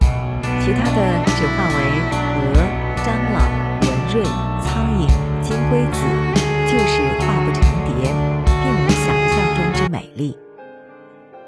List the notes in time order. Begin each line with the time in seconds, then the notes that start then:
0.01 B1 B2, kick, closed hi-hat
0.43 B1 B3 D4, closed hi-hat
0.85 B1 A3 D4, closed hi-hat
1.27 B1 D4 E4, snare, closed hi-hat
1.70 B1 A3, closed hi-hat
2.11 B1 F#3 D4, closed hi-hat
2.54 B1 B2 B3, kick, closed hi-hat
2.96 B1 D4, closed hi-hat
3.39 B1 A3, kick, closed hi-hat
3.81 B1 D4, snare, closed hi-hat
4.23 B1 A3, closed hi-hat
4.64 C#2 F#3, closed hi-hat
5.08 D2 D3, kick, closed hi-hat
5.49 D2 C#4 D4, closed hi-hat
5.92 D2 A3 F#4, closed hi-hat
6.33 D2 G#4, snare, closed hi-hat
6.76 D2 A3, closed hi-hat
7.18 D2 F#3 F#4, closed hi-hat
7.61 D2 D3, kick, closed hi-hat
8.03 D2 D4, closed hi-hat
8.46 D2 A3 F#4, kick, closed hi-hat
8.88 D2 C#4 G#4, snare, closed hi-hat
9.31 D2 A3, closed hi-hat
9.73 D2 F#3 F#4, closed hi-hat